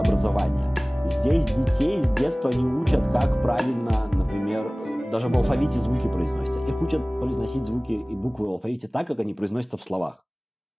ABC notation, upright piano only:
X:1
M:4/4
L:1/8
Q:"Swing 16ths" 1/4=85
K:C
V:1 name="Upright piano" clef=bass
[B,,E,G,D]8 | [E,G,CD]6- [E,G,CD] [E,G,B,D]- | [E,G,B,D]8 |]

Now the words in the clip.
образования. Здесь детей с детства не учат, как правильно, например, э, даже в алфавите звуки произносятся. Их учат произносить звуки и буквы в алфавите так, как они произносятся в словах.